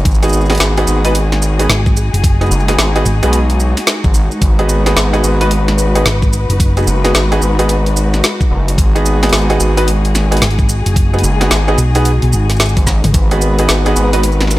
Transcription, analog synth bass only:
0.05 0.58 G#1 medium
0.60 0.85 G#1 loud
0.87 1.67 G#1 medium
2.51 2.77 F#1 loud
2.78 3.04 G#1 loud
3.23 3.74 B1 medium
4.04 4.29 G#1 loud
4.42 4.95 G#1 medium
4.96 5.22 G#1 loud
5.23 6.04 G#1 medium
6.87 7.13 F#1 loud
7.15 7.40 G#1 loud
7.42 8.22 G#1 medium
8.51 8.77 F#1 loud
8.78 9.31 G#1 loud
9.32 9.58 G#1 loud
9.60 10.40 G#1 medium
11.23 11.49 F#1 loud
11.51 11.76 G#1 loud
12.77 13.02 G#1 loud
13.14 13.67 G#1 loud
13.69 13.95 G#1 loud
13.96 14.58 G#1 medium

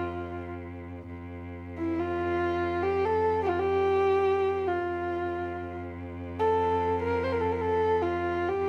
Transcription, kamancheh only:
0.00 0.50 F4 medium
1.78 2.02 E4 medium
2.00 2.85 F4 medium
2.83 3.06 G4 medium
3.05 3.43 A4 medium
3.43 3.50 G4 medium
3.48 3.60 F4 medium
3.59 4.69 G4 medium
4.68 5.79 F4 medium
6.39 6.99 A4 medium
7.02 7.25 A#4 medium
7.23 7.33 C5 medium
7.32 7.42 A#4 medium
7.41 7.53 A4 medium
7.52 7.63 A#4 medium
7.61 8.04 A4 medium
8.02 8.50 F4 medium
8.48 8.69 G4 medium

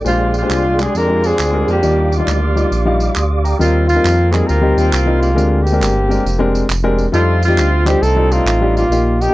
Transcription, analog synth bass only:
0.05 0.43 A#1 loud
0.49 0.87 C2 loud
0.95 1.32 F2 loud
1.39 1.63 D2 loud
1.68 1.81 F2 medium
1.83 2.21 D#2 loud
2.27 2.65 D2 loud
2.71 3.09 A#1 medium
3.17 3.54 D2 medium
3.60 3.98 D#2 loud
4.04 4.42 F2 loud
4.49 4.74 D2 loud
4.77 4.91 D#2 loud
4.92 5.39 C2 medium
5.37 5.82 D2 loud
5.81 6.19 G1 loud
6.25 6.63 F1 loud
6.69 7.07 F1 loud
7.13 7.59 F2 loud
7.58 7.96 D2 loud
8.02 8.40 C2 loud
8.45 8.84 A1 loud
8.90 9.28 A#1 loud

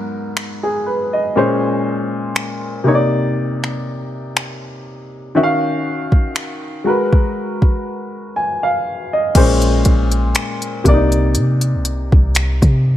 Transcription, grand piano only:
0.00 1.31 G#2 medium
0.00 1.31 F#3 medium
0.00 1.32 B3 medium
0.00 1.38 A#4 medium
0.63 0.85 G#4 medium
0.86 1.11 B4 medium
1.13 1.60 D#5 medium
1.36 2.85 A#2 medium
1.36 2.86 G#3 medium
1.36 2.86 C#4 medium
1.36 2.86 C5 medium
2.84 5.31 C3 medium
2.84 5.31 A#3 medium
2.84 5.32 D#4 medium
2.88 2.94 C#5 medium
2.95 5.36 D5 medium
5.35 6.85 D#3 medium
5.35 6.85 C#4 medium
5.35 6.84 F#4 medium
5.35 5.43 E5 medium
5.43 6.89 F5 medium
6.84 9.31 G#3 medium
6.84 9.31 F#4 medium
6.84 9.32 A#4 medium
6.88 9.33 B4 medium
8.36 8.61 G#5 medium
8.63 9.10 F5 medium
9.13 9.60 D#5 medium
9.35 10.85 A#2 medium
9.35 10.86 G#3 medium
9.35 10.86 C#4 medium
9.35 10.86 C5 medium
10.84 12.97 C3 medium
10.84 12.97 A#3 medium
10.84 10.93 D4 soft
10.88 12.97 D5 medium
10.93 12.97 D#4 medium

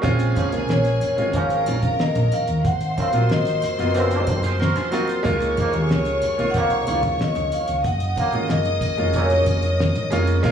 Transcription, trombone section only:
0.36 0.50 G#2 medium
0.36 0.50 F3 medium
0.36 0.50 C#4 medium
1.34 1.81 G#2 medium
1.34 1.81 F3 medium
1.34 1.81 C#4 medium
2.97 3.11 F#2 medium
2.97 3.11 F3 medium
2.97 3.11 C4 medium
3.95 4.41 F#2 medium
3.95 4.41 F3 medium
3.95 4.41 C4 medium
5.57 5.71 F2 medium
5.57 5.71 D#3 medium
5.57 5.71 A#3 medium
6.55 7.01 F2 medium
6.55 7.01 D#3 medium
6.55 7.01 A#3 medium
8.17 8.31 F#2 medium
8.17 8.31 F3 medium
8.17 8.31 A#3 medium
9.15 9.61 A#2 medium
9.15 9.61 F#3 medium
9.15 9.61 C#4 medium

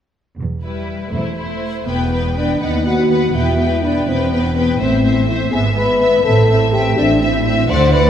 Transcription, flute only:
1.88 2.34 B4 soft
2.37 2.61 D5 soft
2.62 2.85 D#5 soft
2.86 3.36 F#5 soft
3.35 3.83 E5 soft
3.84 4.10 D5 soft
4.09 4.32 C5 soft
4.33 4.82 B4 soft
4.80 5.28 C5 soft
5.28 5.34 E5 soft
5.53 5.59 G#5 medium
5.77 6.25 B5 soft
6.25 6.52 A5 medium
6.74 6.97 G5 soft
6.98 7.04 D5 medium
7.22 7.71 E5 medium
7.70 7.95 C6 medium
7.93 8.10 B5 medium

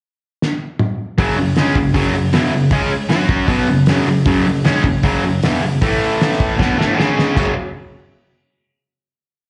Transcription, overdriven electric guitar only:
1.18 1.36 F#2 loud
1.18 1.37 C#3 medium
1.18 1.37 F#3 loud
1.37 1.52 F#2 medium
1.37 1.53 C#3 medium
1.57 1.75 C#3 medium
1.57 1.76 G#3 medium
1.57 1.76 C#4 loud
1.76 1.91 F#2 medium
1.76 1.92 C#3 medium
1.94 2.13 F#2 loud
1.94 2.13 C#3 loud
1.94 2.14 F#3 loud
2.15 2.30 F#2 medium
2.15 2.30 C#3 medium
2.33 2.52 E2 loud
2.33 2.52 B2 loud
2.33 2.52 E3 loud
2.53 2.68 F#2 medium
2.53 2.68 C#3 medium
2.72 2.91 C#3 medium
2.72 2.91 G#3 loud
2.72 2.91 C#4 loud
3.09 3.47 F#3 medium
3.09 3.48 C#4 medium
3.09 3.49 F#4 medium
3.48 3.67 B2 loud
3.48 3.68 F#3 loud
3.48 3.68 B3 loud
3.68 3.84 F#2 medium
3.68 3.84 C#3 medium
3.88 4.06 F#2 medium
3.88 4.07 C#3 medium
3.88 4.08 F#3 loud
4.08 4.23 F#2 medium
4.08 4.23 C#3 medium
4.26 4.45 F#2 medium
4.26 4.45 C#3 medium
4.26 4.46 F#3 loud
4.46 4.62 F#2 medium
4.46 4.62 C#3 medium
4.65 4.84 C#3 medium
4.65 4.84 G#3 loud
4.65 4.84 C#4 loud
4.85 5.00 F#2 medium
4.85 5.00 C#3 medium
5.04 5.22 F#2 loud
5.04 5.23 C#3 loud
5.04 5.23 F#3 loud
5.25 5.39 F#2 medium
5.25 5.39 C#3 medium
5.44 5.62 E2 loud
5.44 5.62 B2 loud
5.44 5.63 E3 medium
5.63 5.78 F#2 medium
5.63 5.78 C#3 medium
5.82 6.58 A2 medium
5.82 6.58 E3 medium
5.82 6.59 A3 loud
6.58 6.77 B2 medium
6.58 6.78 F#3 loud
6.58 6.78 B3 loud
6.77 6.96 A2 loud
6.77 6.97 E3 medium
6.77 6.98 A3 loud
6.96 7.35 C#3 medium
6.96 7.35 G#3 medium
6.96 7.36 C#4 loud
7.36 7.52 F#2 medium
7.36 7.52 C#3 loud
7.36 7.53 F#3 loud

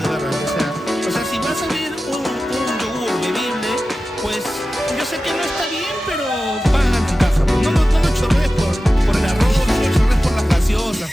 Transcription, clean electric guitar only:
0.04 0.26 D4 loud
0.04 0.26 F#4 loud
0.04 0.26 C#5 loud
0.47 0.81 D4 medium
0.47 0.81 F#4 medium
0.47 0.82 C#5 medium
1.15 1.57 D4 medium
1.15 1.58 F#4 medium
1.15 1.58 C#5 loud
1.97 muted clean electric guitar stroke soft
2.12 muted clean electric guitar stroke medium
2.25 2.46 D#4 loud
2.25 2.47 A4 loud
2.25 2.47 B4 loud
2.67 3.01 D#4 medium
2.67 3.01 A4 medium
2.67 3.02 B4 medium
3.35 3.78 D#4 medium
3.35 3.78 A4 medium
3.35 3.78 B4 loud
4.18 muted clean electric guitar stroke soft
4.33 muted clean electric guitar stroke medium
4.45 4.67 C#4 loud
4.45 4.67 G4 loud
4.45 4.67 A4 loud
4.87 5.21 C#4 medium
4.87 5.22 G4 medium
4.87 5.22 A4 loud
5.55 5.98 C#4 medium
5.55 5.98 G4 medium
5.55 5.98 A4 loud
5.83 6.09 C#5 medium
6.11 6.25 E5 medium
6.26 6.37 G5 medium
6.38 6.64 G5 medium
6.38 muted clean electric guitar stroke soft
6.52 muted clean electric guitar stroke loud

